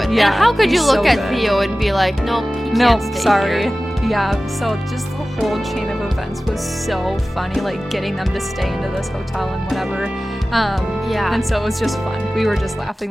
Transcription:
0.00 1.07 A2 medium
0.00 0.68 A3 medium
0.00 0.72 C#4 medium
0.00 0.68 C#4 medium
0.00 0.72 E4 medium
0.00 0.68 E4 medium
0.00 0.38 G4 loud
0.00 0.68 G4 medium
0.00 2.15 C#5 medium
0.00 6.45 G5 medium
0.00 2.15 A5 medium
0.00 4.28 E6 medium
0.04 1.07 A1 loud
0.04 0.69 C#5 medium
0.04 kick medium
0.04 ride medium
0.40 0.73 G4 medium
0.40 ride soft
0.76 1.11 A4 loud
0.76 ride medium
1.10 1.78 B1 loud
1.10 1.75 A3 medium
1.10 1.75 C#4 medium
1.10 2.15 C#4 medium
1.10 1.75 E4 medium
1.10 2.14 E4 medium
1.10 1.91 G4 loud
1.10 1.76 G4 medium
1.10 1.18 C5 medium
1.10 snare loud
1.10 ride medium
1.18 1.79 C#5 medium
1.46 ride soft
1.82 2.15 C#2 medium
1.82 kick medium
1.82 ride medium
2.17 3.21 D2 loud
2.17 3.21 D3 medium
2.17 6.43 C4 medium
2.17 2.82 C4 medium
2.17 2.90 C4 medium
2.17 6.43 F4 medium
2.17 2.91 F4 medium
2.17 2.83 F4 medium
2.17 2.83 G4 medium
2.17 2.85 A4 loud
2.17 2.83 D5 medium
2.17 2.83 E5 medium
2.17 kick medium
2.17 ride medium
2.54 ride soft
2.89 4.29 C4 medium
2.89 4.30 F4 medium
2.89 4.29 A4 loud
2.89 kick medium
2.89 ride medium
3.24 3.92 E2 loud
3.24 3.90 C4 medium
3.24 3.90 F4 medium
3.24 3.90 G4 medium
3.24 3.90 D5 medium
3.24 3.90 E5 medium
3.24 snare medium
3.24 ride medium
3.62 ride soft
3.97 4.30 F#1 medium
3.97 kick medium
3.97 ride medium
4.31 5.36 G1 medium
4.31 5.35 G2 medium
4.31 4.96 C4 medium
4.31 5.36 C4 medium
4.31 4.96 D4 medium
4.31 5.36 D4 medium
4.31 4.97 F4 medium
4.31 4.97 G4 medium
4.31 5.05 G4 loud
4.31 4.97 D5 medium
4.31 8.58 D6 medium
4.31 kick loud
4.31 ride medium
4.69 ride soft
5.06 5.41 B4 loud
5.06 ride medium
5.38 6.06 A1 loud
5.38 6.05 C4 medium
5.38 6.05 D4 medium
5.38 6.05 F4 soft
5.38 6.05 G4 medium
5.38 6.05 C5 medium
5.38 ride medium
5.42 6.34 C4 medium
5.42 6.34 F4 medium
5.42 6.18 A4 loud
5.42 snare loud
5.76 ride soft
6.11 6.44 D#1 medium
6.11 kick medium
6.11 ride medium
6.47 7.50 E1 loud
6.47 7.51 E3 medium
6.47 7.12 B3 medium
6.47 7.12 D4 medium
6.47 7.12 E4 medium
6.47 9.67 A4 medium
6.47 7.12 A4 medium
6.47 6.54 C#5 medium
6.47 8.60 E5 medium
6.47 10.73 A5 medium
6.47 kick medium
6.47 ride medium
6.51 7.53 A3 medium
6.51 7.53 B3 medium
6.51 7.17 E4 medium
6.51 7.16 D5 medium
6.84 ride soft
7.19 8.23 D4 medium
7.19 8.27 A4 loud
7.19 kick medium
7.19 ride medium
7.54 8.22 G1 loud
7.54 8.20 B3 soft
7.54 8.20 D4 soft
7.54 8.20 E4 medium
7.54 8.20 A4 medium
7.54 8.20 B4 medium
7.54 snare medium
7.54 ride medium
7.90 ride soft
8.26 8.59 D#1 medium
8.26 9.30 B3 medium
8.26 9.30 C4 medium
8.26 8.95 G4 medium
8.26 kick loud
8.26 ride medium
8.61 9.65 E1 medium
8.61 9.27 C3 medium
8.61 9.66 E3 medium
8.61 9.27 A3 medium
8.61 9.27 E4 medium
8.61 9.27 G4 medium
8.61 9.27 B4 medium
8.61 9.70 G5 medium
8.61 kick loud
8.61 ride medium
8.97 9.32 G4 medium
8.97 ride soft
9.33 9.71 A4 medium
9.33 ride soft
9.69 10.37 C2 loud
9.69 10.73 C3 medium
9.69 10.34 A#3 medium
9.69 10.77 A#3 medium
9.69 10.74 A#3 medium
9.69 10.35 D4 medium
9.69 10.34 E4 soft
9.69 10.52 G4 loud
9.69 10.35 A4 medium
9.69 10.35 C5 medium
9.69 10.76 E5 medium
9.69 10.76 D6 medium
9.69 snare loud
9.69 ride medium
9.73 10.75 E4 medium
10.06 ride soft
10.41 10.75 E1 medium
10.41 kick medium
10.41 ride medium
10.77 11.85 F1 medium
10.77 11.42 F3 medium
10.77 10.84 G#3 medium
10.77 11.50 C4 medium
10.77 11.42 E4 medium
10.77 11.49 E4 medium
10.77 11.43 G4 medium
10.77 12.88 A4 medium
10.77 11.46 A4 loud
10.77 11.43 C5 medium
10.77 12.88 E5 medium
10.77 12.88 G5 medium
10.77 12.88 E6 medium
10.77 kick loud
10.77 ride medium
10.84 11.45 A3 medium
11.13 ride soft
11.49 12.88 C4 medium
11.49 12.88 E4 medium
11.49 12.88 A4 loud
11.49 kick medium
11.49 ride medium
11.84 12.53 G1 loud
11.84 12.50 F3 medium
11.84 12.50 A3 medium
11.84 12.50 E4 medium
11.84 12.50 G4 medium
11.84 11.92 B4 medium
11.84 snare loud
11.84 ride medium
11.92 12.53 C5 medium
12.20 ride soft
12.56 12.88 F#1 loud
12.56 kick medium
12.56 ride medium

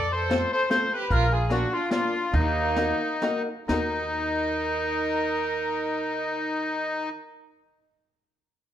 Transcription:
0.00 0.43 F2 loud
0.00 0.11 A4 medium
0.00 0.12 D5 loud
0.12 0.50 A4 medium
0.12 0.51 C5 medium
0.30 0.51 A3 medium
0.30 0.51 C4 medium
0.30 0.52 F4 medium
0.30 0.52 A4 medium
0.30 0.52 C5 medium
0.30 snare medium
0.30 closed hi-hat medium
0.53 0.70 A4 medium
0.53 0.69 C5 loud
0.70 0.91 A3 medium
0.70 0.92 C4 medium
0.70 0.92 F4 medium
0.70 0.92 A4 medium
0.70 0.91 A4 medium
0.70 0.92 C5 loud
0.70 0.92 C5 medium
0.70 snare medium
0.70 closed hi-hat medium
0.93 1.10 G4 loud
0.93 1.12 B4 medium
1.11 1.63 A#1 loud
1.11 1.31 F4 loud
1.11 1.33 A#4 loud
1.11 kick medium
1.11 closed hi-hat medium
1.32 1.50 F4 medium
1.32 1.51 G#4 medium
1.50 1.72 A#3 medium
1.50 1.72 D4 medium
1.50 1.71 D4 medium
1.50 1.72 F4 medium
1.50 1.73 F#4 loud
1.50 1.72 A#4 medium
1.50 1.72 D5 medium
1.50 snare medium
1.50 closed hi-hat medium
1.73 1.90 D4 medium
1.73 1.90 F4 loud
1.91 2.13 A#3 medium
1.91 2.13 D4 medium
1.91 2.30 D4 medium
1.91 2.13 F4 medium
1.91 2.35 F4 loud
1.91 2.14 A#4 medium
1.91 2.14 D5 medium
1.91 snare medium
1.91 closed hi-hat medium
2.33 2.91 D#2 loud
2.33 3.43 A#3 loud
2.33 3.42 D#4 loud
2.33 kick medium
2.33 closed hi-hat soft
2.76 3.00 A#3 medium
2.76 3.01 D#4 medium
2.76 3.01 F#4 medium
2.76 3.01 A#4 medium
2.76 3.01 D#5 medium
2.76 snare medium
2.76 closed hi-hat medium
3.22 3.47 A#3 medium
3.22 3.47 D#4 medium
3.22 3.47 F#4 medium
3.22 3.47 A#4 medium
3.22 3.47 D#5 medium
3.22 snare medium
3.22 closed hi-hat medium
3.68 7.11 D#2 loud
3.68 7.09 A#3 medium
3.68 7.09 D#4 loud
3.68 7.11 D#4 medium
3.68 7.13 F#4 medium
3.68 7.09 A#4 loud
3.68 snare medium
3.68 splash medium
3.73 7.15 A#4 medium

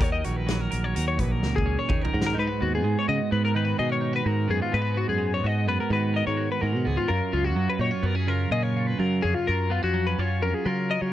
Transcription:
0.00 0.21 D#2 medium
0.00 1.87 D#3 medium
0.00 0.46 F#3 medium
0.00 0.24 F#4 medium
0.00 0.70 A#4 medium
0.00 0.12 C#5 medium
0.00 kick loud
0.00 closed hi-hat medium
0.12 0.25 D#5 medium
0.24 0.67 A#1 medium
0.24 0.94 F#4 soft
0.24 0.37 C#5 medium
0.24 closed hi-hat medium
0.37 0.61 B4 medium
0.47 2.84 F#3 medium
0.47 snare loud
0.47 closed hi-hat medium
0.61 0.84 A#4 medium
0.71 0.93 A#1 medium
0.71 1.88 A#4 medium
0.71 closed hi-hat medium
0.84 0.95 C#5 medium
0.95 1.17 D#2 medium
0.95 2.12 F#4 medium
0.95 1.07 A#4 medium
0.95 closed hi-hat medium
1.08 1.20 C#5 medium
1.17 1.44 A#1 medium
1.17 1.89 A#2 medium
1.17 1.32 B4 medium
1.17 kick medium
1.17 closed hi-hat medium
1.32 1.55 A#4 medium
1.43 1.54 C#2 medium
1.43 snare soft
1.56 1.76 C#2 medium
1.56 1.79 G#4 medium
1.56 kick medium
1.66 2.34 C#4 medium
1.79 2.03 C#5 medium
1.88 2.34 D#3 medium
1.88 2.02 G#4 medium
1.88 kick medium
1.88 mid tom medium
2.02 2.37 A#4 soft
2.02 2.25 A#4 medium
2.02 floor tom medium
2.13 2.35 G#2 medium
2.13 2.34 F#4 medium
2.22 snare medium
2.26 2.38 A#4 medium
2.34 4.24 G#2 medium
2.34 2.47 D#4 medium
2.38 2.48 G#2 loud
2.38 2.62 B4 medium
2.47 3.06 F#4 soft
2.60 2.85 D#2 medium
2.60 3.31 B3 medium
2.60 2.73 F#4 medium
2.75 2.97 G#4 medium
2.84 2.95 G#2 loud
2.84 4.70 G#3 medium
2.99 3.08 C#5 medium
3.08 3.19 C#3 medium
3.08 3.54 F#4 medium
3.08 3.32 D#5 medium
3.31 3.73 G#2 medium
3.31 4.47 B3 medium
3.31 3.44 B4 medium
3.45 3.56 A#4 medium
3.55 4.70 D#3 medium
3.55 3.65 D#4 medium
3.55 3.79 B4 medium
3.65 4.01 F#4 soft
3.79 4.20 B2 medium
3.79 3.89 G#4 medium
3.79 3.91 D#5 medium
3.89 4.73 A#4 soft
3.89 4.15 C#5 medium
4.01 4.13 D#4 medium
4.13 4.25 F#4 soft
4.13 4.27 B4 medium
4.25 4.70 G#2 medium
4.25 4.46 G#2 medium
4.25 4.72 F#4 medium
4.25 4.50 A#4 medium
4.48 4.60 F#2 medium
4.48 4.93 B3 medium
4.48 4.62 G#4 medium
4.62 4.74 F4 medium
4.72 6.60 G#2 medium
4.72 5.04 G#2 medium
4.72 4.82 D#4 medium
4.72 4.97 B4 medium
4.82 5.42 F#4 medium
4.94 5.66 B3 medium
4.94 5.09 F#4 medium
5.09 5.40 F#2 medium
5.09 5.32 G#4 medium
5.18 7.05 G#3 medium
5.34 5.46 C#5 medium
5.44 5.68 G#2 medium
5.44 5.91 F#4 medium
5.44 5.68 D#5 medium
5.68 5.78 F#2 medium
5.68 6.84 B3 medium
5.68 5.80 B4 medium
5.80 5.92 A#4 medium
5.90 6.21 G#2 medium
5.90 7.06 D#3 medium
5.90 6.37 F#4 medium
5.90 6.16 B4 medium
6.14 7.06 A#4 medium
6.14 6.26 D#5 medium
6.27 6.48 G#2 medium
6.27 6.50 C#5 medium
6.37 6.61 F#4 medium
6.52 6.61 B4 medium
6.61 7.06 G#2 medium
6.61 6.76 G#2 medium
6.61 7.08 F#4 medium
6.61 6.87 A#4 medium
6.76 6.85 B2 medium
6.85 6.97 C#2 loud
6.85 7.09 B3 medium
6.85 6.98 G#4 medium
6.97 7.09 F4 medium
7.08 8.98 F#2 medium
7.08 7.20 F#2 loud
7.08 7.79 F4 medium
7.08 7.33 A#4 medium
7.32 7.56 C#2 medium
7.32 8.02 C#4 medium
7.32 7.44 F4 medium
7.44 7.68 F#4 medium
7.56 7.67 F#2 loud
7.56 9.94 F#3 medium
7.70 7.81 B4 medium
7.79 7.90 A#2 medium
7.79 7.91 D#4 medium
7.79 8.06 C#5 medium
7.91 8.26 F4 soft
8.03 8.45 F#2 loud
8.03 8.15 B3 medium
8.03 8.16 A#4 medium
8.15 9.22 C#4 medium
8.15 8.28 G#4 medium
8.27 9.46 C#3 medium
8.27 8.75 F4 medium
8.27 8.52 A#4 medium
8.51 8.93 A#2 medium
8.51 8.63 G#4 medium
8.51 8.63 D#5 medium
8.63 9.46 A#4 soft
8.63 8.87 C#5 medium
8.77 8.98 F4 medium
8.87 8.99 B4 medium
8.99 9.46 F#2 medium
8.99 9.20 F#3 medium
8.99 9.44 F4 medium
8.99 9.23 A#4 medium
9.23 9.34 F2 medium
9.23 9.69 C#4 medium
9.23 9.35 G#4 medium
9.35 9.46 F4 medium
9.47 9.79 F#2 loud
9.47 10.18 F4 medium
9.47 9.71 A#4 medium
9.70 9.83 B3 medium
9.70 9.83 F4 medium
9.83 10.14 F2 medium
9.83 10.41 C#4 medium
9.83 10.07 F#4 medium
9.94 11.12 F#3 medium
10.07 10.19 B4 medium
10.19 10.42 F#2 medium
10.19 10.65 F4 medium
10.19 10.42 C#5 medium
10.42 10.52 F2 medium
10.42 11.12 C#4 medium
10.42 10.54 A#4 medium
10.54 10.66 G#4 medium
10.65 11.12 C#3 medium
10.65 10.97 F#3 medium
10.65 11.12 F4 medium
10.65 10.89 A#4 medium
10.90 11.12 A#4 medium
10.90 11.01 D#5 medium
11.01 11.12 F#3 medium
11.01 11.12 C#5 medium

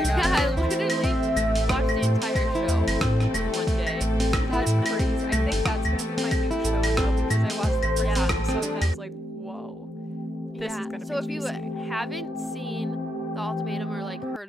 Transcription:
0.00 8.91 E3 medium
0.00 0.22 A3 medium
0.00 8.91 A3 medium
0.00 8.91 C4 medium
0.00 8.93 G4 medium
0.00 8.95 A4 medium
0.00 0.38 G5 loud
0.00 8.93 G5 medium
0.04 0.19 C2 loud
0.04 cabasa medium
0.23 0.34 G1 medium
0.23 0.55 C4 medium
0.23 open hi-hat medium
0.23 cabasa soft
0.37 1.05 C5 loud
0.37 kick loud
0.37 cross-stick medium
0.37 open hi-hat soft
0.37 cabasa soft
0.37 claves medium
0.56 0.67 D2 medium
0.56 1.02 E4 medium
0.56 cabasa soft
0.71 cabasa medium
0.90 open hi-hat medium
0.90 cabasa soft
0.90 claves medium
1.04 1.35 C4 loud
1.04 1.71 E5 loud
1.04 kick loud
1.04 open hi-hat soft
1.04 cabasa soft
1.23 cabasa soft
1.36 1.96 A1 loud
1.36 1.55 A3 medium
1.36 cabasa medium
1.36 claves medium
1.56 open hi-hat medium
1.56 cabasa soft
1.69 2.20 A3 medium
1.69 2.01 C5 loud
1.69 kick loud
1.69 cross-stick loud
1.69 open hi-hat soft
1.69 cabasa soft
1.89 cabasa soft
1.89 claves medium
2.02 2.17 A2 medium
2.02 3.30 C5 medium
2.02 cabasa medium
2.22 2.53 C4 medium
2.22 open hi-hat medium
2.22 cabasa soft
2.35 kick loud
2.35 open hi-hat soft
2.35 cabasa soft
2.35 claves medium
2.55 3.00 E4 medium
2.55 cabasa soft
2.68 2.83 E2 medium
2.68 cabasa medium
2.87 2.98 G1 medium
2.87 open hi-hat medium
2.87 cabasa soft
2.87 claves medium
3.01 3.27 A2 loud
3.01 3.33 C4 loud
3.01 kick loud
3.01 cross-stick loud
3.01 open hi-hat soft
3.01 cabasa soft
3.20 cross-stick soft
3.20 cabasa soft
3.34 3.48 E1 loud
3.34 3.53 A3 medium
3.34 cabasa medium
3.34 claves medium
3.54 open hi-hat medium
3.54 cabasa soft
3.67 4.18 A3 medium
3.67 kick loud
3.67 open hi-hat soft
3.67 cabasa soft
3.87 cabasa soft
3.87 claves medium
4.01 4.61 A1 loud
4.01 cabasa medium
4.20 4.51 C4 medium
4.20 open hi-hat medium
4.20 cabasa soft
4.33 kick loud
4.33 cross-stick loud
4.33 open hi-hat soft
4.33 cabasa soft
4.33 claves medium
4.53 4.98 E4 medium
4.53 cabasa soft
4.66 4.81 A2 medium
4.66 cabasa medium
4.86 open hi-hat medium
4.86 cabasa soft
4.86 claves medium
4.99 5.31 C4 loud
4.99 kick loud
4.99 open hi-hat soft
4.99 cabasa soft
5.19 cabasa soft
5.32 5.47 C2 medium
5.32 5.51 A3 medium
5.32 cabasa medium
5.32 claves medium
5.52 5.62 G1 medium
5.52 open hi-hat medium
5.52 cabasa soft
5.65 6.16 A3 medium
5.65 kick medium
5.65 cross-stick medium
5.65 open hi-hat soft
5.65 cabasa soft
5.85 5.95 D2 medium
5.85 cabasa soft
5.85 claves medium
5.99 cabasa medium
6.18 6.49 C4 medium
6.18 open hi-hat medium
6.18 cabasa soft
6.31 kick loud
6.31 open hi-hat medium
6.31 cabasa soft
6.31 claves medium
6.51 6.96 E4 medium
6.51 cabasa soft
6.64 7.24 A1 loud
6.64 7.26 A4 loud
6.64 cabasa medium
6.83 open hi-hat medium
6.83 cabasa soft
6.83 claves medium
6.97 7.29 C4 loud
6.97 kick loud
6.97 cross-stick loud
6.97 open hi-hat soft
6.97 cabasa soft
7.17 cabasa soft
7.30 7.44 A2 medium
7.30 7.49 A3 medium
7.30 cabasa medium
7.30 claves medium
7.50 open hi-hat medium
7.50 cabasa soft
7.63 7.81 A3 medium
7.63 8.31 C5 loud
7.63 kick loud
7.63 open hi-hat soft
7.63 cabasa soft
7.83 8.57 A1 loud
7.83 cabasa soft
7.83 claves medium
7.96 cabasa medium
8.15 8.24 C4 medium
8.15 open hi-hat medium
8.15 cabasa soft
8.29 8.81 A4 medium
8.29 kick medium
8.29 cross-stick loud
8.29 open hi-hat soft
8.29 cabasa soft
8.29 claves medium
8.49 8.62 C4 loud
8.49 cross-stick soft
8.49 cabasa soft
8.62 8.81 D4 medium
8.62 cabasa medium
8.81 8.91 E2 loud
8.81 open hi-hat medium
8.81 cabasa soft
8.81 claves medium
8.94 14.36 E3 medium
8.94 14.36 A3 medium
8.94 14.36 C4 medium
8.94 14.36 G4 medium
8.94 14.36 G5 medium
14.23 14.36 C4 medium

